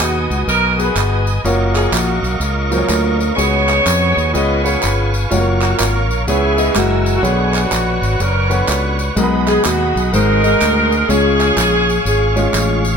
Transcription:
Already playing: B2 B3 D#4 F#4 G#4 B4 D#5 G#5 D#6
0.00 D#2, clap, tambourine
0.30 C#2, tambourine
0.48 B1 D#4 F#4 A#4, tambourine
0.78 B3 D#4 F#4 G#4 A#4 B4, tambourine
0.85 B4
0.96 G1, clap, tambourine
1.27 tambourine
1.44 F#1 A#3 F4 F#4 A#4 C#5 F5 C#6, tambourine
1.75 G#4, clap, tambourine
1.92 A#1 A#3 C#4 F#4, clap, tambourine
2.23 B1, tambourine
2.40 C#2 C#4 F4 A#4, tambourine
2.70 F#3 A#3 F4 C5, tambourine
2.78 C#5
2.89 D2, clap, tambourine
3.20 tambourine
3.35 C#2 C#3 B3 F#4 G#4 B4 C#5 G#5, tambourine
3.69 clap, tambourine
3.86 F2, clap, tambourine
4.17 D#2, tambourine
4.33 C#2 C#3 B3 F4 G#4 B4 C#5 D#5 F5 G#5, tambourine
4.64 B3 F4 G#4 C#5, tambourine
4.83 G1, clap, tambourine
5.14 tambourine
5.30 F#1 G#3 F4 F#4 A#4 C#5, tambourine
5.37 A#3
5.62 F#4, clap, tambourine
5.78 G#1 C#4 F4 A#4, clap, tambourine
6.10 A#1, tambourine
6.26 C#2 C#3 B3 E4 G#4 B4 C#5 E5 G#5 C#6, tambourine
6.56 B3 E4 G#4 D#5, tambourine
6.74 F#1 G#3 A#3 C#4 E4 F#4 A#4 E6, clap, tambourine
6.78 F#5
7.06 tambourine
7.16 F#4
7.22 B1 B2 D3 B3 C#4 D4 F#4 G#4 B4 C#5 C#6, tambourine
7.54 clap, tambourine
7.63 C#4 D4 F#4
7.72 A#1, clap, tambourine
8.02 G#1, tambourine
8.20 F#1 C#4 D4 A#4, tambourine
8.50 D3 B3 D4 F#4 B4 C#5, tambourine
8.68 C#2, clap, tambourine
8.99 tambourine
9.16 B1 B2 G#3 D#4 F#4 G#4 A#4 D#5 B5, tambourine
9.22 B4
9.48 G#4, clap, tambourine
9.64 D#2 D#4 F#4, clap, tambourine
9.96 B1, tambourine
10.12 G#1 G#2 G#3 D#4 F#4 G#4 A#4 C5 D#5 C6, tambourine
10.43 G#3 D#4 F#4 G#4, tambourine
10.50 A#4
10.62 D2, clap, tambourine
10.92 tambourine
11.09 C#2 C#3 G#3 C#4 F4 G#4 C#5 F5 C#6, tambourine
11.41 clap, tambourine
11.57 A#1, clap, tambourine
11.89 tambourine
12.05 G#1 C#4 F4 G#4, tambourine
12.35 G#3 C#4 F4 C#5, tambourine
12.53 A1, clap, tambourine
12.85 tambourine

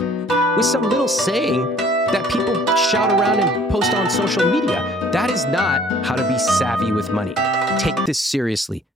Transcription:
0.00 F#3 B3 D#4
0.29 E3 D4 B4
0.61 B3 E4 G4
0.83 D5
0.89 B3 E4 G4 C5
1.18 B2 D5
1.49 B3 E4 G4
1.77 B3 E4 G4 E5
2.06 B2 D5
2.15 D5
2.24 D5
2.32 D5
2.37 B3 E4 G4 D5
2.47 D5
2.55 D5
2.66 B3 E4 G4 B4
2.94 B2 G4
3.03 G4
3.10 G4
3.18 G4
3.25 B3 E4 G4
3.34 G4
3.42 G4
3.47 G4
3.54 B3 E4 G4
3.81 B2 F#4 A4
3.89 A4
3.96 A4
4.05 A4
4.12 A3 B3 D#4 A4
4.22 A4
4.27 A4
4.39 A3 B3 D#4 B4
4.68 F#2 D#5
5.01 A3 B3 D#4
5.28 A3 B3 D#4 E5
5.58 F#2 F#5
5.90 A3 B3 D#4
6.17 A3 B3 D#4 E5
6.47 F#2 D#5
6.79 A3 B3 D#4
7.07 A3 B3 D#4
7.36 C3 G4 E5
7.45 E5
7.53 E5
7.61 E5
7.67 G3 C4 E4 E5
7.76 E5
7.83 E5
7.97 G3 C4 E4 D5

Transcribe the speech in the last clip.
with some little saying that people shout around and post on social media. That is not how to be savvy with money. Take this seriously.